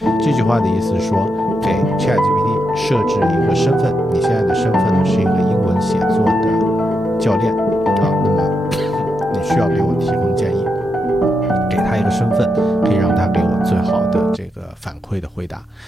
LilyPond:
<<
  \new Staff \with { instrumentName = "Felt piano" } { \time 3/4 \key b \minor \tempo 4 = 114 << { a''8 r2 r8 | r4 b''8 r4. | g''8 r2 r8 | a''8 r2 r8 |
a''8 r2 r8 | a''8 r2 r8 | g''8 r2 r8 | r4 g''8 r4. |
r2. | } \\ { r16 a'16 a''16 a'16 a''16 a'16 b'16 a'16 a''16 a'16 a''16 a'16 | a''16 a'16 a''16 a'8 a'16 b'16 a'16 a''16 a'16 b''16 a'16 | r16 g'16 g''16 g'16 fis''16 g'16 a'16 g'16 g''16 g'16 fis''16 g'16 | r16 a'8 a'16 fis''16 a'16 b'16 a'16 a''16 a'16 fis''16 a'16 |
r16 a'16 a''16 a'16 e''16 a'16 b'16 a'16 a''16 a'16 e''16 a'16 | r16 a'16 a''16 a'16 g''16 a'16 b'16 a'16 a''16 a'16 g''16 a'16 | r16 g'16 g''16 g'16 fis''16 g'16 a'16 g'16 g''16 g'16 fis''16 g'16 | d''8 fis''8. r16 fis''8 d''8 a'8 |
d''8 fis''8 g''8 fis''8 d''8 a'8 | } >> }
  \new Staff \with { instrumentName = "Felt piano" } { \clef bass \time 3/4 \key b \minor \tuplet 3/2 { a,8 e8 a8 } r4 \tuplet 3/2 { r4 a8 } | \tuplet 3/2 { g,8 d8 b8 } r4 \tuplet 3/2 { r4 b8 } | \tuplet 3/2 { e,8 b,8 b8 } r4 \tuplet 3/2 { r4 b8 } | \tuplet 3/2 { fis,8 cis8 a8 } r4 \tuplet 3/2 { r4 a8 } |
\tuplet 3/2 { a,8 e8 a8 } r4 \tuplet 3/2 { r4 a8 } | \tuplet 3/2 { g,8 d8 b8 } r4 \tuplet 3/2 { r4 b8 } | \tuplet 3/2 { e,8 b,8 b8 } r4 \tuplet 3/2 { r4 b8 } | b,,8 fis,8 a4 r8 a8 |
b,,8 fis,8 a4 r8 a8 | }
>>